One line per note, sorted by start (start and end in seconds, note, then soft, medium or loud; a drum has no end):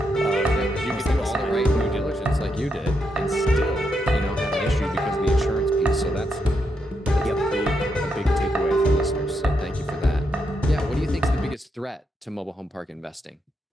0.00 0.16 G4 medium
0.00 bombo rim medium
0.15 0.31 A4 medium
0.15 cowbell soft
0.15 djembe tone medium
0.15 high conga soft
0.30 0.45 B4 medium
0.30 bombo rim soft
0.30 cowbell soft
0.30 shekere soft
0.45 0.60 A4 medium
0.45 bombo rim loud
0.45 bombo low medium
0.45 djembe slap medium
0.45 djembe bass medium
0.45 low conga medium
0.60 0.66 B4 medium
0.60 bombo rim soft
0.60 cowbell medium
0.60 high conga medium
0.60 djembe tone medium
0.76 1.04 A4 loud
0.76 bombo rim soft
0.76 shekere medium
0.90 bombo rim medium
0.90 cowbell soft
0.90 shekere soft
1.05 1.12 G4 medium
1.05 bombo low loud
1.05 cowbell medium
1.05 djembe slap medium
1.05 djembe tone medium
1.05 high conga soft
1.05 djembe bass medium
1.05 low conga medium
1.22 1.53 G4 medium
1.35 bombo rim loud
1.35 cowbell soft
1.51 1.68 E4 medium
1.51 djembe slap soft
1.51 high conga medium
1.51 djembe tone soft
1.65 2.54 D4 medium
1.65 bombo low loud
1.65 cowbell medium
1.65 djembe slap medium
1.65 high conga soft
1.65 low conga medium
1.65 djembe bass medium
1.65 shekere medium
1.81 bombo rim medium
1.81 djembe slap soft
1.96 djembe tone medium
2.11 bombo rim soft
2.11 cowbell soft
2.25 bombo rim medium
2.25 bombo low medium
2.25 djembe slap medium
2.25 high conga soft
2.25 low conga medium
2.25 djembe bass medium
2.40 bombo rim soft
2.40 cowbell soft
2.40 high conga medium
2.40 djembe tone medium
2.56 high conga soft
2.56 shekere medium
2.71 bombo rim medium
2.71 djembe slap soft
2.71 shekere soft
2.86 cowbell soft
2.86 djembe slap medium
2.86 djembe tone medium
2.86 low conga medium
2.86 djembe bass medium
2.86 shekere soft
3.01 3.32 G4 medium
3.01 bombo rim soft
3.01 low conga soft
3.16 bombo rim medium
3.16 cowbell soft
3.16 high conga medium
3.31 3.46 A4 medium
3.31 bombo rim soft
3.31 high conga medium
3.31 djembe tone medium
3.31 shekere soft
3.46 3.75 B4 medium
3.46 bombo low loud
3.46 cowbell medium
3.46 djembe slap medium
3.46 low conga medium
3.46 djembe bass medium
3.46 shekere medium
3.62 bombo rim medium
3.62 djembe slap soft
3.76 3.90 A4 medium
3.76 cowbell soft
3.76 djembe tone medium
3.76 high conga soft
3.92 4.06 B4 medium
3.92 bombo rim soft
3.92 cowbell soft
3.92 shekere soft
4.06 4.37 B4 medium
4.06 bombo rim medium
4.06 bombo low medium
4.06 djembe slap medium
4.06 low conga medium
4.06 djembe bass medium
4.22 bombo rim soft
4.22 cowbell medium
4.22 high conga medium
4.22 djembe tone medium
4.37 4.51 D5 loud
4.37 bombo rim soft
4.37 shekere medium
4.52 4.83 B4 loud
4.52 bombo rim medium
4.52 cowbell medium
4.52 shekere soft
4.66 bombo low loud
4.66 cowbell soft
4.66 djembe slap medium
4.66 high conga soft
4.66 djembe tone medium
4.66 low conga medium
4.82 4.96 A4 medium
4.97 5.25 G4 medium
4.97 bombo rim medium
4.97 cowbell soft
5.12 djembe slap soft
5.12 high conga soft
5.12 djembe tone soft
5.27 5.69 G4 medium
5.27 bombo low loud
5.27 cowbell medium
5.27 djembe slap medium
5.27 low conga medium
5.27 djembe bass medium
5.27 shekere medium
5.41 bombo rim medium
5.41 djembe slap soft
5.56 cowbell medium
5.56 djembe tone medium
5.56 high conga soft
5.72 bombo rim soft
5.72 cowbell soft
5.72 shekere soft
5.86 bombo rim loud
5.86 bombo low medium
5.86 djembe slap medium
5.86 low conga medium
5.86 djembe bass medium
6.01 bombo rim soft
6.01 cowbell medium
6.01 high conga medium
6.01 djembe tone medium
6.16 bombo rim soft
6.16 shekere medium
6.31 bombo rim medium
6.31 cowbell medium
6.31 shekere soft
6.45 bombo low loud
6.45 cowbell medium
6.45 djembe slap medium
6.45 high conga soft
6.45 djembe tone medium
6.45 low conga medium
6.45 djembe bass medium
6.77 cowbell soft
6.91 djembe slap soft
6.91 high conga soft
6.91 djembe tone medium
7.06 7.35 G4 medium
7.06 bombo low loud
7.06 cowbell medium
7.06 djembe slap medium
7.06 low conga medium
7.06 djembe bass medium
7.06 shekere medium
7.21 bombo rim medium
7.21 djembe slap soft
7.36 7.52 A4 medium
7.36 cowbell medium
7.36 high conga soft
7.36 djembe tone medium
7.51 7.66 B4 loud
7.51 bombo rim soft
7.51 cowbell medium
7.51 shekere soft
7.66 7.79 A4 loud
7.66 bombo rim medium
7.66 djembe slap medium
7.66 low conga medium
7.66 djembe bass medium
7.80 7.85 B4 medium
7.80 bombo rim soft
7.80 cowbell medium
7.80 djembe tone medium
7.80 high conga medium
7.95 8.26 A4 loud
7.95 bombo rim soft
7.95 shekere medium
8.11 bombo rim medium
8.11 cowbell soft
8.11 shekere soft
8.25 8.39 G4 loud
8.25 bombo low loud
8.25 cowbell medium
8.25 djembe slap medium
8.25 djembe tone medium
8.25 high conga soft
8.25 djembe bass medium
8.40 8.71 G4 medium
8.55 bombo rim medium
8.55 cowbell soft
8.71 8.84 E4 medium
8.71 djembe slap soft
8.71 djembe tone medium
8.71 high conga medium
8.85 9.70 D4 medium
8.85 bombo low loud
8.85 cowbell medium
8.85 djembe slap medium
8.85 low conga medium
8.85 djembe bass medium
8.85 shekere medium
9.00 bombo rim medium
9.00 high conga soft
9.15 cowbell soft
9.15 djembe tone medium
9.29 bombo rim soft
9.29 cowbell soft
9.29 high conga soft
9.44 bombo rim medium
9.44 bombo low loud
9.44 djembe slap medium
9.44 low conga medium
9.44 djembe bass medium
9.59 bombo rim soft
9.59 cowbell soft
9.59 djembe tone medium
9.59 shekere soft
9.74 shekere medium
9.88 bombo rim medium
9.88 cowbell medium
9.88 low conga soft
10.04 bombo low loud
10.04 cowbell soft
10.04 djembe slap medium
10.04 djembe tone medium
10.04 djembe bass medium
10.04 low conga soft
10.18 low conga medium
10.33 bombo rim medium
10.33 cowbell soft
10.33 high conga medium
10.33 shekere soft
10.48 bombo rim soft
10.48 djembe slap soft
10.48 high conga medium
10.48 djembe tone medium
10.63 bombo low loud
10.63 cowbell medium
10.63 djembe slap medium
10.63 djembe bass medium
10.63 low conga medium
10.63 shekere medium
10.78 bombo rim medium
10.78 djembe slap soft
10.78 djembe slap medium
10.93 cowbell soft
10.93 high conga soft
10.93 djembe tone medium
11.08 bombo rim soft
11.08 cowbell soft
11.08 djembe bass medium
11.08 shekere soft
11.23 bombo rim medium
11.23 bombo low loud
11.23 djembe slap medium
11.23 djembe tone medium
11.23 low conga medium
11.23 djembe bass medium
11.38 bombo rim soft
11.38 cowbell medium
11.38 djembe tone medium
11.38 high conga medium